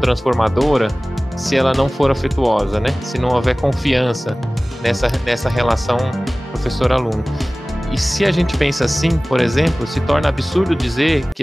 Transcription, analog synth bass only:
\new Staff \with { instrumentName = "Analog synth bass" } { \clef bass \time 4/4 \key bes \lydian \tempo 4 = 106 f,,16 r16 f,16 f,,16 f,,16 r16 f,,16 f,,16 c,16 f,16 f,16 f,16 f,,16 r16 f,,16 f,,16 | f,,16 r16 f,,16 f,,16 f,16 r16 f,16 f,16 f,,16 f,,16 f,16 f,,16 r4 | g,,16 r16 g,16 g,,16 g,,16 r16 g,,16 g,,16 f,,16 g,16 g,16 g,16 g,,16 r16 g,,16 g,,16 | d,16 r16 d,16 d,16 d,,16 r16 d,,16 d,,16 d,16 d,16 d,16 c,16 d,16 r16 d,16 d,16 |
f,,16 r16 f,16 f,,16 f,,16 r16 f,,16 f,,16 c,16 f,16 f,16 f,16 f,,16 r16 f,,16 f,,16 | }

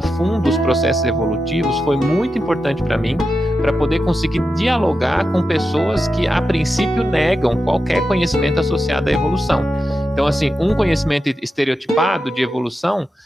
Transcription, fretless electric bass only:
\new Staff \with { instrumentName = "Fretless electric bass" } { \clef bass \time 4/4 \key a \lydian \tempo 4 = 76 e,4. b,,4 cis,4 gis,,8 | a,,4. e,4 fis,4 a,,8 | b,,4. b,,4 cis,4 b,,8 | cis,4. gis,,8 r2 | }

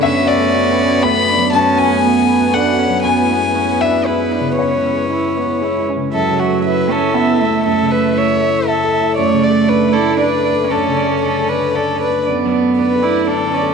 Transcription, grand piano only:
\new Staff \with { instrumentName = "Grand piano" } { \time 3/4 \key fis \minor \tempo 4 = 118 << { e''8 d''4. b''4 | a''8 gis''4. fis''4 | gis''4. e''8 b'4 | cis''2~ cis''8 r8 |
r2. | r2. | r2. | r2. |
r2. | } \\ { \tuplet 3/2 { fis,8 fis'8 a8 fis'8 b'8 fis'8 a8 fis'8 fis8 } | \tuplet 3/2 { fis,8 fis'8 a8 fis'8 b'8 fis'8 a8 fis'8 fis8 } | \tuplet 3/2 { fis,8 e'8 gis8 e'8 b'8 e'8 gis8 e'8 cis8 } | \tuplet 3/2 { fis,8 e'8 gis8 e'8 b'8 e'8 gis8 e'8 cis8 } |
\tuplet 3/2 { fis,8 cis8 a8 e'8 a'8 e'8 e''8 a'8 e'8 } | \tuplet 3/2 { fis,8 cis8 a8 e'8 a'8 e'8 e''8 a'8 e'8 } | \tuplet 3/2 { fis,8 cis8 a8 d'8 a'8 d'8 d''8 a'8 d'8 } | \tuplet 3/2 { fis,8 cis8 a8 d'8 a'8 d'8 d''8 a'8 d'8 } |
\tuplet 3/2 { fis,8 fis8 b8 d'8 a'8 b'8 d''4 a'8 } | } >> }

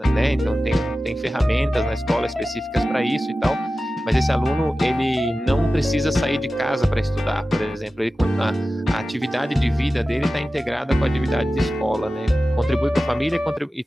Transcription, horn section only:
\new Staff \with { instrumentName = "Horn section" } { \time 4/4 \key c \mixolydian \tempo 4 = 88 r1 | r1 | <bes f' g'>8 r8. <f' g'>16 <bes f' g'>4 r4. | <bes f' g'>8 r8. <f' g'>16 <bes f' g'>4 r4. |
<c' d' fis'>8 r8. <d' fis'>16 <c' d' fis'>4 r4. | }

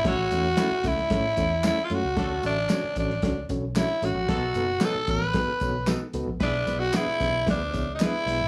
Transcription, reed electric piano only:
<<
  \new Staff \with { instrumentName = "Reed electric piano" } { \time 4/4 \key d \major \tempo 4 = 113 <a cis' e' a' cis''>16 r16 <a cis' e' a' cis''>16 r16 <a cis' e' a' e''>16 r16 <a cis' e' a' e''>16 r16 <a cis' e' a' cis''>16 r16 <a cis' e' a' cis''>16 r16 <a cis' e' a' e''>16 r16 <a cis' e' a' cis''>16 r16 | <cis' d' fis' a' cis''>16 r16 <cis' d' fis' a' e''>16 r16 <cis' d' fis' a' cis''>16 r16 <cis' d' fis' a' cis''>16 r16 <cis' d' fis' a' cis''>16 r16 <cis' d' fis' a' cis''>16 r16 <cis' d' fis' a' cis''>16 r16 <cis' d' fis' a' cis''>16 r16 | <b dis' fis' a' b'>16 r16 <b dis' fis' a' b'>16 r16 <b dis' fis' a' cis''>16 r16 <b dis' fis' a' cis''>16 r16 <b dis' fis' a' b'>16 r16 <b dis' fis' a' cis''>16 r16 <b dis' fis' a' b'>16 r16 <b dis' fis' a' b'>16 r16 | <b d' e' gis' b'>16 r16 <b d' e' gis' b'>16 r16 <b d' e' gis' b'>16 r16 <b d' e' gis' b'>16 r16 <b d' e' gis' b'>16 r16 <b d' e' gis' cis''>16 r16 <b d' e' gis' b'>16 r16 <b d' e' gis' b'>16 r16 | }
  \new Staff \with { instrumentName = "Reed electric piano" } { \clef bass \time 4/4 \key d \major a,4. r2 r8 | d4. r2 r8 | b,4. r2 r8 | b,4. r2 r8 | }
>>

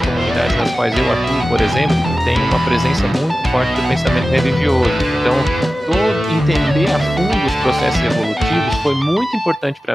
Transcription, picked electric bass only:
\new Staff \with { instrumentName = "Picked electric bass" } { \clef bass \time 4/4 \key e \minor \tempo 4 = 97 e,,8. g,,16 r8 b,,8. e,,16 e,,16 e,,16 e,,16 e,,8 a,,16 | e,,8. g,,16 r8 b,,8. e,,16 e,,16 e,,16 e,,16 e,,8 a,,16 | d,8. e,16 r8 a,8. d,16 d,16 d,16 d,16 d,8 g,16 | d,8. e,16 r8 a,8 r2 | }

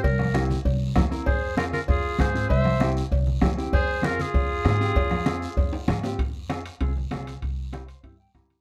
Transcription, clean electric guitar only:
\new Staff \with { instrumentName = "Clean electric guitar" } { \time 4/4 \key f \minor \tempo 4 = 195 << { r1 | r1 | r1 | r1 |
r1 | r1 | r4. c''8 e''8 g''8 bes''4 | } \\ { r4 <c' e' g'>8 r4. <c' e' bes'>8 <c' e' bes'>8 | r4 <c' f' aes'>8 r4. <c' f' aes'>8 <c' f' aes'>8 | r4 <c' e' g'>8 r4. <c' e' g'>8 <c' e' g'>8 | r4 <c' f' aes'>8 r4. <c' f' aes'>8 <c' f' g'>8 |
r4 <c' f' aes'>8 r4. <c' f' aes'>8 <c' f' g'>8 | r4 <c' f' aes'>8 r8 <c' f' aes'>8 r8 <c' f' aes'>8 r8 | r4 <c' e' g'>8 r8 <c' e' g'>8 r8 <c' e' g'>8 r8 | } >> }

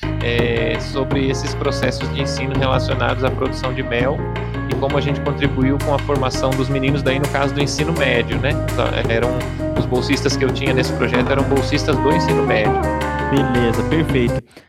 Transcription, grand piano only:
\new Staff \with { instrumentName = "Grand piano" } { \time 4/4 \key aes \major \tempo 4 = 166 <ees ees' ees''>4 <g g' aes'>8 <ees ees' ees''>4 <ees ees' ees''>4 <f f' aes'>8~ | <f f' aes'>8 <des des' des''>4 <g g' bes'>8 <des des' des''>8 <g g' bes'>4 <ees ees' ees''>8 | <ees ees' ees''>4 <g g' aes'>8 <ees ees' ees''>4 <ees ees' ees''>4 <f f' aes'>8~ | <f f' aes'>8 <des des' des''>4 <g g' bes'>8 <des des' des''>8 <g g' bes'>4 <ees ees' ees''>8 |
<ees ees' ees''>4 <g g' aes'>8 <ees ees' ees''>4 <ees ees' ees''>4 <f f' aes'>8~ | <f f' aes'>8 <des des' des''>4 <g g' bes'>8 <des des' des''>8 <g g' bes'>4 <ees ees' ees''>8 | <ees ees' ees''>4 <g g' aes'>8 <ees ees' ees''>4 <ees ees' ees''>4 <f f' aes'>8~ | <f f' aes'>8 <des des' des''>4 <g g' bes'>8 <des des' des''>8 <g g' bes'>4 <c c' c''>8 |
<c c' c''>8 <ees ees' g'>4 <c c' c''>4 <ees ees' g'>8 <ees ees' g'>8 <c c' c''>8~ | <c c' c''>8 <f f' aes'>4 <ces ces' ces''>4 <d d' f'>4 <c c' c''>8 | }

